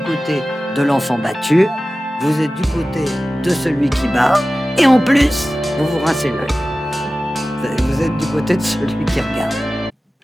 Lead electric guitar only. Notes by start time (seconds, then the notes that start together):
0.06 C5
1.35 A5
3.94 E5
4.36 D5
5.20 D5
6.48 A5
9.08 E5
9.52 D5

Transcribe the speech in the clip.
côté de l'enfant battu, vous êtes du côté de celui qui bat, et en plus, vous vous rincez l'œil. Vous êtes du côté de celui qui regarde.